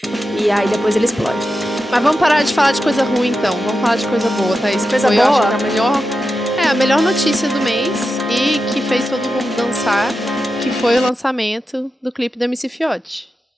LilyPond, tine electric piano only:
\new Staff \with { instrumentName = "Tine electric piano" } { \time 4/4 \key aes \major \tempo 4 = 173 <aes c' ees' g' bes'>4. <aes c' ees' g' bes'>2 <aes c' ees' g' bes'>8 | <aes c' ees' g' bes'>4. <aes c' ees' g' bes'>2 <aes c' ees' g' bes'>8 | <aes c' ees' g' bes'>4. <aes c' ees' g' bes'>2 <aes c' ees' g' bes'>8 | <aes c' ees' g' bes'>4. <aes c' ees' g' bes'>4~ <aes c' ees' g' bes'>16 <aes c' ees' g' c''>8. <des' f' aes' c'' ees''>8 |
<des' f' aes' c'' ees''>4. <des' f' aes' c'' ees''>2 <des' f' aes' c'' ees''>8 | <des' f' aes' c'' ees''>4. <des' f' aes' c'' ees''>2 <des' f' aes' c'' ees''>8 | <des' f' aes' c'' ees''>4. <des' f' aes' c'' ees''>2 <des' f' aes' c'' ees''>8 | <des' f' aes' c'' ees''>4. <des' f' aes' c'' ees''>2 <des' f' aes' c'' ees''>8 | }